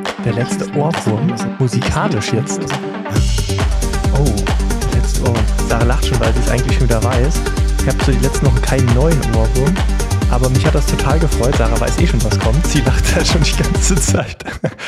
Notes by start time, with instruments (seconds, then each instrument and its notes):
Already playing: synth stab G3 D4 G4
0.07 clap
0.18 synth arpeggio sound G3, snare
0.29 synth stab G3 D4 G4, synth arpeggio sound A#3, open hi-hat
0.40 synth arpeggio sound G4, snare
0.51 synth stab G3 D4 G4, synth arpeggio sound G3, closed hi-hat
0.73 synth stab G3 D4 G4, closed hi-hat
0.95 clap
1.06 synth stab G3 D4 G4, synth arpeggio sound G3, clap
1.17 synth arpeggio sound A#3, closed hi-hat
1.29 synth arpeggio sound G4
1.39 synth stab G3 D4 G4, synth arpeggio sound G3, closed hi-hat
1.62 closed hi-hat
1.72 synth stab G3 D4 G4, snare
1.84 clap
1.95 synth arpeggio sound G3
2.05 synth stab G3 D4 G4, synth arpeggio sound A#3, snare, closed hi-hat
2.11 snare, closed hi-hat
2.17 synth arpeggio sound G4, snare, closed hi-hat
2.22 snare, closed hi-hat
2.28 synth stab G3 D4 G4, synth arpeggio sound G3, closed hi-hat, swell
2.39 closed hi-hat
2.50 synth stab G3 D4 G4, synth arpeggio sound G3, closed hi-hat
2.61 synth stab G3 D4 G4
2.72 snare, clap
2.83 synth stab G3 D4 G4, synth arpeggio sound G3, snare
2.94 synth arpeggio sound A3, snare, closed hi-hat
3.05 synth arpeggio sound D4, snare, closed hi-hat
3.16 synth stab G3 D4 G4, synth arpeggio sound G3, kick, closed hi-hat, ride, crash, sub drop, shaker
3.27 closed hi-hat
3.38 analog synth bass G1, cross-stick, closed hi-hat, open hi-hat, shaker
3.49 analog synth bass G2, synth stab G3 D4 G4, closed hi-hat, shaker
3.59 kick, cross-stick, snare, clap, closed hi-hat, ride, shaker
3.71 synth arpeggio sound G3, snare, closed hi-hat
3.82 analog synth bass G1, synth stab G3 D4 G4, synth arpeggio sound A#3, open hi-hat, shaker
3.93 analog synth bass G1, synth arpeggio sound G4, cross-stick, snare, closed hi-hat, shaker
4.04 synth arpeggio sound G3, synth stab G3 D4 G4, kick, closed hi-hat, ride, shaker
4.15 cross-stick, closed hi-hat
4.26 analog synth bass D2, synth stab G3 D4 G4, closed hi-hat, open hi-hat, shaker
4.37 analog synth bass G1, closed hi-hat, shaker
4.48 kick, cross-stick, snare, clap, closed hi-hat, ride, shaker
4.59 synth stab G3 D4 G4, synth arpeggio sound G3, closed hi-hat
4.70 analog synth bass G1, synth arpeggio sound A#3, cross-stick, closed hi-hat, open hi-hat, shaker
4.81 analog synth bass G1, synth arpeggio sound G4, closed hi-hat, shaker
4.92 synth stab G3 D4 G4, synth arpeggio sound G3, kick, closed hi-hat, ride, shaker
5.04 cross-stick, closed hi-hat
5.14 analog synth bass G1, closed hi-hat, open hi-hat, shaker
5.26 analog synth bass G2, synth stab G3 D4 G4, cross-stick, snare, closed hi-hat, shaker
5.36 kick, snare, clap, closed hi-hat, ride, shaker
5.48 synth arpeggio sound G3, closed hi-hat
5.58 analog synth bass G1, synth stab G3 D4 G4, synth arpeggio sound A#3, cross-stick, closed hi-hat, open hi-hat, shaker
5.70 analog synth bass G1, synth arpeggio sound G4, closed hi-hat, shaker
5.80 synth stab G3 D4 G4, synth arpeggio sound G3, kick, cross-stick, closed hi-hat, ride, shaker
5.91 closed hi-hat
6.02 analog synth bass D2, synth stab G3 D4 G4, closed hi-hat, open hi-hat, shaker
6.14 analog synth bass G1, cross-stick, clap, closed hi-hat, shaker
6.24 kick, snare, clap, closed hi-hat, ride, shaker
6.36 synth stab G3 D4 G4, synth arpeggio sound G3, cross-stick, snare, closed hi-hat
6.47 analog synth bass G1, synth arpeggio sound A#3, closed hi-hat, open hi-hat, shaker
6.58 analog synth bass G1, synth arpeggio sound G4, closed hi-hat, shaker
6.69 synth stab G3 D4 G4, synth arpeggio sound G3, kick, cross-stick, closed hi-hat, ride, shaker
6.80 closed hi-hat
6.91 analog synth bass G1, cross-stick, closed hi-hat, open hi-hat, shaker
7.02 analog synth bass G2, synth stab G3 D4 G4, closed hi-hat, shaker
7.13 kick, snare, clap, closed hi-hat, ride, shaker
7.24 synth arpeggio sound G3, cross-stick, snare, closed hi-hat
7.35 analog synth bass G1, synth stab G3 D4 G4, synth arpeggio sound A#3, open hi-hat, shaker
7.46 analog synth bass G1, synth arpeggio sound G4, cross-stick, snare, closed hi-hat, shaker
7.57 synth stab G3 D4 G4, synth arpeggio sound G3, kick, closed hi-hat, ride, shaker
7.68 closed hi-hat
7.79 analog synth bass D2, synth stab G3 D4 G4, cross-stick, closed hi-hat, open hi-hat, shaker
7.90 analog synth bass G1, closed hi-hat, shaker
8.01 kick, cross-stick, snare, clap, closed hi-hat, ride, shaker
8.12 synth arpeggio sound G3, synth stab G3 D4 G4, closed hi-hat
8.23 analog synth bass G1, synth arpeggio sound A#3, closed hi-hat, open hi-hat, shaker
8.34 analog synth bass G1, synth arpeggio sound G4, cross-stick, closed hi-hat, shaker
8.45 synth stab G3 D4 G4, synth arpeggio sound G3, kick, closed hi-hat, ride, shaker
8.57 cross-stick, closed hi-hat
8.67 analog synth bass G1, closed hi-hat, open hi-hat, shaker
8.78 analog synth bass G2, synth stab G3 D4 G4, closed hi-hat, shaker
8.89 kick, cross-stick, snare, clap, closed hi-hat, ride, shaker
9.01 synth arpeggio sound G3, closed hi-hat
9.11 analog synth bass G1, synth stab G3 D4 G4, synth arpeggio sound A#3, cross-stick, closed hi-hat, open hi-hat, shaker
9.23 analog synth bass G1, synth arpeggio sound G4, closed hi-hat, shaker
9.33 synth arpeggio sound G3, synth stab G3 D4 G4, kick, closed hi-hat, ride, shaker
9.44 cross-stick, closed hi-hat
9.55 analog synth bass G1, synth stab G3 D4 G4, closed hi-hat, open hi-hat, shaker
9.67 analog synth bass G1, synth stab G3 D4 G4, cross-stick, clap, closed hi-hat, shaker
9.78 kick, clap, closed hi-hat, ride, shaker
9.88 synth arpeggio sound G3, synth stab G3 D4 G4, closed hi-hat
10.00 analog synth bass G1, synth arpeggio sound A#3, cross-stick, open hi-hat, shaker
10.11 analog synth bass G2, synth arpeggio sound G4, closed hi-hat, shaker
10.22 synth arpeggio sound G3, synth stab G3 D4 G4, kick, closed hi-hat, ride, shaker
10.33 closed hi-hat
10.44 analog synth bass G1, cross-stick, closed hi-hat, open hi-hat, shaker
10.55 analog synth bass G2, synth stab G3 D4 G4, closed hi-hat, shaker
10.66 kick, cross-stick, snare, clap, closed hi-hat, ride, shaker
10.77 synth arpeggio sound D4, snare, closed hi-hat
10.88 analog synth bass G1, synth stab G3 D4 G4, synth arpeggio sound A#3, open hi-hat, shaker
10.99 analog synth bass G1, synth arpeggio sound G4, cross-stick, snare, closed hi-hat, shaker
11.10 synth arpeggio sound G3, synth stab G3 D4 G4, kick, closed hi-hat, ride, shaker
11.21 cross-stick, closed hi-hat
11.32 analog synth bass D2, synth stab G3 D4 G4, closed hi-hat, open hi-hat, shaker
11.43 analog synth bass G1, closed hi-hat, shaker
11.54 kick, cross-stick, snare, clap, closed hi-hat, ride, shaker
11.65 synth stab G3 D4 G4, synth arpeggio sound D4, closed hi-hat
11.76 analog synth bass G1, synth arpeggio sound A#3, cross-stick, closed hi-hat, open hi-hat, shaker
11.87 analog synth bass G1, synth arpeggio sound G4, closed hi-hat, shaker
11.98 synth stab G3 D4 G4, synth arpeggio sound G3, kick, closed hi-hat, ride, shaker
12.09 cross-stick, closed hi-hat
12.20 analog synth bass G1, closed hi-hat, open hi-hat, shaker
12.31 analog synth bass G2, synth stab G3 D4 G4, cross-stick, snare, closed hi-hat, shaker
12.42 kick, snare, clap, closed hi-hat, ride, shaker
12.53 synth arpeggio sound D4, closed hi-hat
12.64 analog synth bass G1, synth stab G3 D4 G4, synth arpeggio sound A#3, cross-stick, closed hi-hat, open hi-hat, shaker
12.76 analog synth bass G1, synth arpeggio sound G4, closed hi-hat, shaker
12.86 synth arpeggio sound G3, synth stab G3 D4 G4, kick, cross-stick, closed hi-hat, ride, shaker
12.98 closed hi-hat
13.08 analog synth bass D2, synth stab G3 D4 G4, closed hi-hat, open hi-hat, shaker
13.20 analog synth bass G1, cross-stick, clap, closed hi-hat, shaker
13.30 kick, snare, clap, closed hi-hat, ride, shaker
13.42 synth stab G3 D4 G4, synth arpeggio sound D4, cross-stick, snare, closed hi-hat
13.53 analog synth bass G1, synth arpeggio sound A#3, closed hi-hat, open hi-hat, shaker
13.64 analog synth bass G1, synth arpeggio sound G4, closed hi-hat, shaker
13.75 synth stab G3 D4 G4, synth arpeggio sound G3, kick, cross-stick, closed hi-hat, ride, shaker
13.86 closed hi-hat
13.96 analog synth bass G1, cross-stick, closed hi-hat, open hi-hat, shaker
14.08 analog synth bass G2, synth stab G3 D4 G4, closed hi-hat, shaker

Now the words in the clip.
Der letzte Ohrwurm. Musikalisch jetzt. Ja. Oh, der letzte Ohrwurm. Sarah lacht schon, weil sie es eigentlich schon wieder weiß. Ich habe so die letzten Wochen keinen neuen Ohrwurm, aber mich hat das total gefreut. Sarah weiß eh schon, was kommt. Sie lacht halt schon die ganze Zeit.